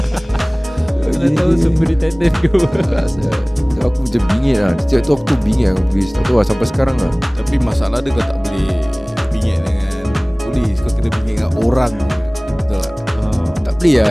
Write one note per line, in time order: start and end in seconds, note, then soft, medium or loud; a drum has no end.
0.00 7.67 G#3 medium
0.00 7.67 B3 medium
0.00 7.67 D#4 medium
0.00 0.41 B4 loud
0.00 7.67 A#5 medium
0.05 muted conga medium
0.05 cabasa soft
0.17 cabasa loud
0.29 0.36 G#1 loud
0.29 0.62 B3 medium
0.29 0.62 G#4 medium
0.29 0.62 A#4 medium
0.29 0.62 D#5 loud
0.29 cabasa soft
0.39 0.85 D#5 loud
0.39 kick loud
0.39 clap loud
0.39 muted conga soft
0.39 high conga medium
0.39 cabasa soft
0.64 0.99 B3 loud
0.64 0.99 G#4 medium
0.64 0.99 A#4 medium
0.64 0.99 D#5 loud
0.64 cabasa loud
0.77 0.85 D#2 medium
0.77 0.88 G#4 medium
0.77 muted conga medium
0.77 high conga loud
0.77 cabasa soft
0.88 1.01 C#4 medium
0.88 1.28 C#5 loud
0.88 kick loud
0.88 cabasa medium
1.02 1.13 B3 medium
1.02 1.13 G#4 medium
1.02 1.13 A#4 medium
1.02 1.13 D#5 loud
1.02 cabasa soft
1.13 1.25 F#4 medium
1.13 muted conga soft
1.13 cabasa medium
1.27 1.59 B4 loud
1.27 mid tom loud
1.27 cabasa soft
1.37 1.58 B3 medium
1.37 1.58 G#4 medium
1.37 1.58 A#4 medium
1.37 1.58 D#5 medium
1.37 kick loud
1.37 clap loud
1.37 cabasa medium
1.50 1.60 G#4 medium
1.50 high conga medium
1.50 cabasa soft
1.61 1.79 B1 loud
1.61 1.85 A#4 medium
1.61 mid tom medium
1.61 muted conga medium
1.61 high conga loud
1.61 cabasa medium
1.76 high conga medium
1.76 cabasa soft
1.86 1.95 G#1 loud
1.86 2.00 B3 medium
1.86 1.98 C#4 medium
1.86 2.00 G#4 medium
1.86 2.00 A#4 medium
1.86 3.53 A#4 medium
1.86 2.00 D#5 medium
1.86 kick loud
1.86 cabasa medium
2.00 muted conga medium
2.00 cabasa soft
2.10 2.23 D#4 loud
2.10 cabasa medium
2.24 2.31 G#1 loud
2.24 2.57 B3 medium
2.24 2.57 G#4 medium
2.24 2.57 A#4 medium
2.24 2.57 D#5 loud
2.24 mid tom medium
2.24 cabasa soft
2.34 2.42 D#4 loud
2.34 kick loud
2.34 clap loud
2.34 muted conga soft
2.34 high conga loud
2.34 cabasa medium
2.48 2.58 G#4 medium
2.59 2.94 B3 loud
2.59 2.94 G#4 medium
2.59 2.94 A#4 medium
2.59 2.94 D#5 loud
2.59 cabasa loud
2.72 2.80 D#2 medium
2.72 muted conga medium
2.72 high conga loud
2.72 cabasa soft
2.83 2.96 C#4 medium
2.83 kick loud
2.83 mid tom medium
2.83 cabasa medium
2.97 3.09 G#1 loud
2.97 3.08 B3 medium
2.97 3.08 G#4 medium
2.97 3.08 A#4 medium
2.97 3.08 D#5 loud
2.97 cabasa soft
3.08 3.23 D#1 medium
3.08 muted conga soft
3.08 cabasa loud
3.21 3.29 B1 medium
3.21 3.32 G#4 medium
3.21 mid tom loud
3.21 high conga medium
3.21 cabasa soft
3.32 3.53 B3 medium
3.32 3.45 D#4 loud
3.32 3.53 G#4 medium
3.32 3.53 A#4 medium
3.32 3.53 D#5 medium
3.32 kick loud
3.32 clap loud
3.32 cabasa medium
3.46 3.56 G#4 medium
3.46 cabasa soft
3.56 3.74 B1 medium
3.56 3.64 C#4 medium
3.56 muted conga soft
3.56 high conga loud
3.56 cabasa loud
3.70 3.80 G#3 medium
3.70 high conga loud
3.70 cabasa soft
3.81 3.91 G#1 loud
3.81 3.94 G#3 loud
3.81 3.95 B3 medium
3.81 3.95 G#4 medium
3.81 3.95 A#4 medium
3.81 4.31 B4 loud
3.81 3.95 D#5 medium
3.81 kick loud
3.81 cabasa medium
3.95 muted conga soft
3.95 cabasa soft
4.06 cabasa medium
4.19 4.27 G#1 loud
4.19 4.52 B3 loud
4.19 4.52 G#4 medium
4.19 4.52 A#4 medium
4.19 4.52 D#5 loud
4.19 cabasa soft
4.30 4.80 D#5 loud
4.30 kick loud
4.30 clap loud
4.30 muted conga soft
4.30 high conga medium
4.30 cabasa medium
4.54 4.89 B3 loud
4.54 4.89 G#4 medium
4.54 4.89 A#4 medium
4.54 4.89 D#5 loud
4.54 cabasa medium
4.68 4.75 D#2 medium
4.68 4.78 G#4 medium
4.68 muted conga medium
4.68 high conga loud
4.68 cabasa soft
4.78 4.91 C#4 medium
4.78 5.14 C#5 loud
4.78 kick loud
4.78 cabasa medium
4.93 5.03 B3 medium
4.93 5.03 G#4 medium
4.93 5.03 A#4 medium
4.93 5.03 D#5 loud
4.93 cabasa soft
5.03 5.16 F#4 medium
5.03 muted conga soft
5.03 cabasa medium
5.16 5.53 B4 loud
5.16 mid tom medium
5.16 cabasa soft
5.27 5.48 B3 medium
5.27 5.48 G#4 medium
5.27 5.48 A#4 medium
5.27 5.48 D#5 medium
5.27 kick loud
5.27 clap loud
5.27 cabasa medium
5.41 5.51 G#4 medium
5.41 high conga medium
5.41 cabasa soft
5.51 5.70 B1 loud
5.51 5.74 A#4 medium
5.51 mid tom medium
5.51 muted conga medium
5.51 high conga loud
5.51 cabasa loud
5.65 high conga loud
5.65 cabasa soft
5.76 5.86 G#1 loud
5.76 5.90 B3 medium
5.76 5.89 C#4 medium
5.76 5.90 G#4 medium
5.76 7.43 A#4 medium
5.76 5.90 A#4 medium
5.76 5.90 D#5 medium
5.76 kick loud
5.76 cabasa medium
5.90 muted conga medium
5.90 cabasa soft
6.01 6.13 D#4 loud
6.01 cabasa medium
6.14 6.22 G#1 loud
6.14 6.47 B3 medium
6.14 6.47 G#4 medium
6.14 6.47 A#4 medium
6.14 6.47 D#5 loud
6.14 mid tom medium
6.14 low conga medium
6.14 cabasa soft
6.25 kick loud
6.25 clap loud
6.25 muted conga soft
6.25 high conga medium
6.25 cabasa medium
6.39 6.48 G#4 medium
6.50 6.84 B3 loud
6.50 6.84 G#4 medium
6.50 6.84 A#4 medium
6.50 6.84 D#5 loud
6.50 cabasa loud
6.63 6.71 D#2 loud
6.63 muted conga soft
6.63 high conga loud
6.63 cabasa soft
6.74 6.86 C#4 medium
6.74 kick loud
6.74 mid tom medium
6.74 cabasa medium
6.88 7.00 G#1 loud
6.88 6.96 B3 medium
6.88 6.96 G#4 medium
6.88 6.96 A#4 medium
6.88 6.96 D#5 loud
6.88 kick medium
6.88 cabasa soft
6.98 7.13 D#1 medium
6.98 7.12 B3 medium
6.98 7.12 G#4 medium
6.98 7.12 A#4 medium
6.98 7.12 D#5 loud
6.98 muted conga soft
6.98 cabasa medium
7.12 7.19 B1 medium
7.12 7.22 G#4 medium
7.12 mid tom medium
7.12 high conga medium
7.12 cabasa soft
7.23 7.35 D#4 loud
7.23 kick loud
7.23 clap loud
7.23 cabasa medium
7.36 7.69 B3 medium
7.36 7.46 G#4 medium
7.36 7.69 G#4 medium
7.36 7.69 A#4 medium
7.36 7.69 D#5 loud
7.36 cabasa soft
7.47 7.65 B1 medium
7.47 7.55 C#4 medium
7.47 muted conga medium
7.47 high conga loud
7.47 cabasa medium
7.60 7.70 G#3 medium
7.60 high conga loud
7.60 cabasa soft
7.71 7.81 C#2 loud
7.71 14.08 G#3 medium
7.71 7.85 C#4 medium
7.71 7.84 C#4 loud
7.71 14.08 C#4 medium
7.71 7.85 E4 medium
7.71 14.08 E4 medium
7.71 7.85 G#4 medium
7.71 11.58 C#5 medium
7.71 8.17 C#5 loud
7.71 7.85 D#5 medium
7.71 kick loud
7.71 cabasa medium
7.84 muted conga medium
7.84 cabasa soft
7.96 cabasa medium
8.10 8.17 C#2 medium
8.10 8.42 C#4 medium
8.10 8.42 E4 medium
8.10 8.42 G#4 medium
8.10 8.42 D#5 loud
8.10 cabasa soft
8.20 8.71 E5 loud
8.20 kick loud
8.20 clap loud
8.20 muted conga soft
8.20 high conga medium
8.20 cabasa soft
8.44 8.79 C#4 loud
8.44 8.79 E4 medium
8.44 8.79 G#4 medium
8.44 8.79 D#5 loud
8.44 cabasa loud
8.58 8.66 G#1 medium
8.58 8.69 C#5 medium
8.58 muted conga medium
8.58 high conga loud
8.58 cabasa soft
8.69 8.81 F#4 medium
8.69 9.14 D#5 loud
8.69 kick loud
8.69 cabasa medium
8.82 8.93 C#4 medium
8.82 8.93 E4 medium
8.82 8.93 G#4 medium
8.82 8.93 D#5 medium
8.82 cabasa soft
8.93 9.06 B4 medium
8.93 muted conga soft
8.93 cabasa medium
9.07 mid tom medium
9.07 cabasa soft
9.18 9.38 C#4 medium
9.18 9.38 E4 medium
9.18 9.38 G#4 medium
9.18 9.30 G#4 medium
9.18 9.43 C#5 medium
9.18 9.38 D#5 medium
9.18 kick loud
9.18 clap loud
9.18 cabasa medium
9.31 9.41 C#5 medium
9.31 high conga medium
9.31 cabasa soft
9.41 9.60 E2 loud
9.41 10.36 B4 medium
9.41 mid tom medium
9.41 muted conga soft
9.41 high conga loud
9.41 cabasa medium
9.55 high conga medium
9.55 cabasa soft
9.66 9.76 C#2 loud
9.66 9.80 C#4 medium
9.66 9.80 E4 medium
9.66 9.79 F#4 medium
9.66 9.80 G#4 medium
9.66 9.80 D#5 medium
9.66 kick loud
9.66 cabasa medium
9.80 muted conga medium
9.80 cabasa soft
9.91 10.03 G#4 loud
9.91 cabasa medium
10.04 10.12 C#2 medium
10.04 10.37 C#4 medium
10.04 10.37 E4 medium
10.04 10.37 G#4 medium
10.04 10.37 D#5 loud
10.04 mid tom medium
10.04 cabasa soft
10.15 10.23 G#4 loud
10.15 kick loud
10.15 clap loud
10.15 muted conga soft
10.15 high conga medium
10.15 cabasa medium
10.29 10.39 C#5 medium
10.39 10.74 C#4 loud
10.39 10.74 E4 medium
10.39 10.75 G#4 medium
10.39 10.75 D#5 loud
10.39 cabasa medium
10.53 10.61 G#1 medium
10.53 muted conga medium
10.53 high conga loud
10.53 cabasa soft
10.64 10.76 F#4 medium
10.64 kick loud
10.64 mid tom medium
10.64 cabasa medium
10.78 10.90 C#2 loud
10.78 10.89 C#4 medium
10.78 10.89 E4 medium
10.78 10.89 G#4 medium
10.78 10.89 D#5 loud
10.78 cabasa soft
10.88 11.04 G#1 medium
10.88 muted conga soft
10.88 cabasa loud
11.02 11.10 E2 medium
11.02 11.12 C#5 medium
11.02 mid tom medium
11.02 high conga medium
11.02 cabasa soft
11.12 11.33 C#4 medium
11.12 11.33 E4 medium
11.12 11.25 G#4 loud
11.12 11.33 G#4 medium
11.12 11.33 D#5 medium
11.12 kick loud
11.12 clap loud
11.12 cabasa medium
11.26 11.36 C#5 medium
11.26 cabasa soft
11.37 11.55 E2 medium
11.37 11.45 F#4 medium
11.37 muted conga medium
11.37 high conga loud
11.37 cabasa medium
11.51 11.60 C#4 medium
11.51 high conga loud
11.51 cabasa soft
11.56 11.62 D#5 medium
11.61 11.71 C#2 loud
11.61 11.74 C#4 loud
11.61 11.76 C#4 medium
11.61 11.76 E4 medium
11.61 11.76 G#4 medium
11.61 12.12 C#5 loud
11.61 11.76 D#5 medium
11.61 14.08 D#5 medium
11.61 kick loud
11.61 cabasa medium
11.75 muted conga medium
11.75 cabasa soft
11.86 cabasa medium
12.00 12.07 C#2 loud
12.00 12.32 C#4 medium
12.00 12.32 E4 medium
12.00 12.32 G#4 medium
12.00 12.32 D#5 loud
12.00 cabasa soft
12.10 12.50 D#5 loud
12.10 kick loud
12.10 clap loud
12.10 muted conga soft
12.10 high conga medium
12.10 cabasa soft
12.34 12.70 C#4 loud
12.34 12.70 E4 medium
12.34 12.70 G#4 medium
12.34 12.70 D#5 loud
12.34 cabasa medium
12.48 12.56 G#1 medium
12.48 14.08 C#5 loud
12.48 12.59 C#5 medium
12.48 muted conga medium
12.48 high conga medium
12.48 cabasa soft
12.59 12.72 F#4 medium
12.59 kick loud
12.59 cabasa medium
12.73 12.84 C#4 medium
12.73 12.84 E4 medium
12.73 12.84 G#4 medium
12.73 12.84 D#5 loud
12.73 cabasa soft
12.82 12.96 B4 medium
12.82 muted conga soft
12.82 cabasa medium
12.97 mid tom medium
12.97 cabasa soft
13.08 13.28 C#4 medium
13.08 13.28 E4 medium
13.08 13.28 G#4 medium
13.08 13.20 G#4 medium
13.08 13.28 D#5 medium
13.08 kick loud
13.08 clap loud
13.08 cabasa soft
13.22 13.31 C#5 medium
13.22 high conga medium
13.22 cabasa soft
13.32 13.50 E2 loud
13.32 mid tom medium
13.32 muted conga soft
13.32 high conga loud
13.32 cabasa medium
13.45 high conga medium
13.45 cabasa soft
13.55 13.66 C#2 loud
13.55 13.71 C#4 medium
13.55 13.71 E4 medium
13.55 13.69 F#4 medium
13.55 13.71 G#4 medium
13.55 13.71 D#5 medium
13.55 kick loud
13.55 cabasa medium
13.70 muted conga medium
13.70 cabasa soft
13.80 13.94 G#4 loud
13.80 cabasa loud
13.95 14.02 C#2 loud
13.95 14.08 C#4 medium
13.95 14.08 E4 medium
13.95 14.08 G#4 medium
13.95 14.08 D#5 loud
13.95 mid tom medium
13.95 low conga medium
13.95 cabasa soft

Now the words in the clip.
Mana tahu superintendent ke apa. Asal tu aku macam bingit lah. Setiap tu aku tu bingit dengan polis. Tak tahu lah sampai sekarang lah. Tapi masalah dia kau tak boleh bingit dengan polis. Kau kena bingit dengan orang je. Betul tak? Ha. Tak boleh lah.